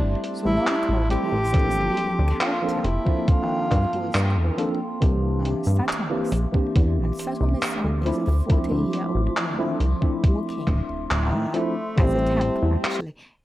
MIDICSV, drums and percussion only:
0, 0, Header, 1, 2, 480
1, 0, Start_track
1, 0, Tempo, 869565
1, 851, Time_signature, 4, 2, 24, 8
1, 7182, End_track
2, 0, Start_track
2, 0, Title_t, "Drums"
2, 131, Note_on_c, 9, 42, 68
2, 186, Note_off_c, 9, 42, 0
2, 371, Note_on_c, 9, 39, 125
2, 371, Note_on_c, 9, 42, 81
2, 426, Note_off_c, 9, 39, 0
2, 426, Note_off_c, 9, 42, 0
2, 610, Note_on_c, 9, 42, 65
2, 665, Note_off_c, 9, 42, 0
2, 849, Note_on_c, 9, 42, 81
2, 850, Note_on_c, 9, 36, 121
2, 905, Note_off_c, 9, 42, 0
2, 906, Note_off_c, 9, 36, 0
2, 1089, Note_on_c, 9, 42, 65
2, 1144, Note_off_c, 9, 42, 0
2, 1330, Note_on_c, 9, 39, 118
2, 1330, Note_on_c, 9, 42, 74
2, 1385, Note_off_c, 9, 39, 0
2, 1385, Note_off_c, 9, 42, 0
2, 1569, Note_on_c, 9, 42, 62
2, 1625, Note_off_c, 9, 42, 0
2, 1691, Note_on_c, 9, 36, 63
2, 1746, Note_off_c, 9, 36, 0
2, 1809, Note_on_c, 9, 42, 79
2, 1810, Note_on_c, 9, 36, 123
2, 1864, Note_off_c, 9, 42, 0
2, 1865, Note_off_c, 9, 36, 0
2, 2050, Note_on_c, 9, 36, 63
2, 2050, Note_on_c, 9, 39, 37
2, 2050, Note_on_c, 9, 42, 64
2, 2105, Note_off_c, 9, 36, 0
2, 2105, Note_off_c, 9, 39, 0
2, 2105, Note_off_c, 9, 42, 0
2, 2169, Note_on_c, 9, 42, 36
2, 2225, Note_off_c, 9, 42, 0
2, 2289, Note_on_c, 9, 39, 120
2, 2289, Note_on_c, 9, 42, 78
2, 2344, Note_off_c, 9, 39, 0
2, 2344, Note_off_c, 9, 42, 0
2, 2530, Note_on_c, 9, 42, 65
2, 2585, Note_off_c, 9, 42, 0
2, 2769, Note_on_c, 9, 42, 80
2, 2770, Note_on_c, 9, 36, 107
2, 2824, Note_off_c, 9, 42, 0
2, 2825, Note_off_c, 9, 36, 0
2, 3010, Note_on_c, 9, 42, 64
2, 3065, Note_off_c, 9, 42, 0
2, 3250, Note_on_c, 9, 39, 110
2, 3250, Note_on_c, 9, 42, 73
2, 3305, Note_off_c, 9, 39, 0
2, 3305, Note_off_c, 9, 42, 0
2, 3490, Note_on_c, 9, 42, 62
2, 3545, Note_off_c, 9, 42, 0
2, 3611, Note_on_c, 9, 36, 59
2, 3666, Note_off_c, 9, 36, 0
2, 3730, Note_on_c, 9, 36, 120
2, 3730, Note_on_c, 9, 42, 77
2, 3785, Note_off_c, 9, 36, 0
2, 3785, Note_off_c, 9, 42, 0
2, 3970, Note_on_c, 9, 42, 58
2, 4025, Note_off_c, 9, 42, 0
2, 4209, Note_on_c, 9, 39, 114
2, 4209, Note_on_c, 9, 42, 74
2, 4264, Note_off_c, 9, 39, 0
2, 4264, Note_off_c, 9, 42, 0
2, 4450, Note_on_c, 9, 42, 62
2, 4505, Note_off_c, 9, 42, 0
2, 4690, Note_on_c, 9, 42, 75
2, 4691, Note_on_c, 9, 36, 108
2, 4745, Note_off_c, 9, 42, 0
2, 4746, Note_off_c, 9, 36, 0
2, 4930, Note_on_c, 9, 42, 64
2, 4985, Note_off_c, 9, 42, 0
2, 5171, Note_on_c, 9, 39, 110
2, 5171, Note_on_c, 9, 42, 77
2, 5226, Note_off_c, 9, 39, 0
2, 5226, Note_off_c, 9, 42, 0
2, 5411, Note_on_c, 9, 42, 61
2, 5467, Note_off_c, 9, 42, 0
2, 5531, Note_on_c, 9, 36, 56
2, 5587, Note_off_c, 9, 36, 0
2, 5651, Note_on_c, 9, 36, 118
2, 5651, Note_on_c, 9, 42, 78
2, 5706, Note_off_c, 9, 36, 0
2, 5707, Note_off_c, 9, 42, 0
2, 5891, Note_on_c, 9, 36, 60
2, 5892, Note_on_c, 9, 39, 34
2, 5892, Note_on_c, 9, 42, 62
2, 5946, Note_off_c, 9, 36, 0
2, 5947, Note_off_c, 9, 39, 0
2, 5947, Note_off_c, 9, 42, 0
2, 6132, Note_on_c, 9, 39, 116
2, 6132, Note_on_c, 9, 42, 77
2, 6187, Note_off_c, 9, 39, 0
2, 6187, Note_off_c, 9, 42, 0
2, 6371, Note_on_c, 9, 42, 60
2, 6426, Note_off_c, 9, 42, 0
2, 6611, Note_on_c, 9, 36, 110
2, 6611, Note_on_c, 9, 42, 77
2, 6666, Note_off_c, 9, 42, 0
2, 6667, Note_off_c, 9, 36, 0
2, 6851, Note_on_c, 9, 42, 64
2, 6906, Note_off_c, 9, 42, 0
2, 7091, Note_on_c, 9, 39, 109
2, 7091, Note_on_c, 9, 42, 78
2, 7146, Note_off_c, 9, 39, 0
2, 7146, Note_off_c, 9, 42, 0
2, 7182, End_track
0, 0, End_of_file